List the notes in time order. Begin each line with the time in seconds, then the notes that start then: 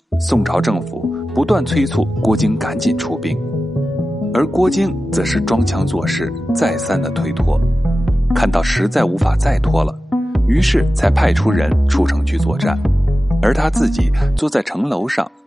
0.12 E2 E3 B3 G#4 E5
0.35 B2 G#4
0.58 E3
0.80 A#4
1.03 B3 G#4
1.49 B2 B4
1.71 E3
1.94 G#2 D#3 G#4
2.17 B2 B4
2.40 D#3
2.62 C#5
2.85 B3 B4
3.31 B2 B4
3.53 D#3
3.76 C#2 C#3 E4 C#5
3.98 E3 G#4
4.21 G#3
4.44 A#4
4.67 C#4 G#4
5.12 E3 B4
5.35 G#3
5.58 F#2 A#3 F#4
5.80 C#3 A#4
6.03 E3
6.26 B4
6.49 A#3 C#5
6.94 C#3
7.17 E3
7.39 E1 E2
7.62 B2
7.85 E3
8.08 E1
8.30 B3
8.76 B2
8.99 E3
9.21 G#1 G#2
9.44 B2
9.67 D#3
10.12 B3
10.35 G#1
10.58 B2
10.80 D#3
11.03 C#2 C#3
11.26 E3
11.37 G#2
11.49 G#3
11.54 C#2
11.71 C#2
11.94 C#4
12.39 E3
12.51 C#3
12.62 G#3
12.68 C#2
12.85 F#1 F#2
13.08 C#3
13.31 E3
13.76 A#3
13.99 F#1
14.21 C#3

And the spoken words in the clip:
宋朝政府不断催促郭靖赶紧出兵，而郭靖则是装腔作势，再三的推脱。看到实在无法再拖了，于是才派出人出城去作战，而他自己坐在城楼上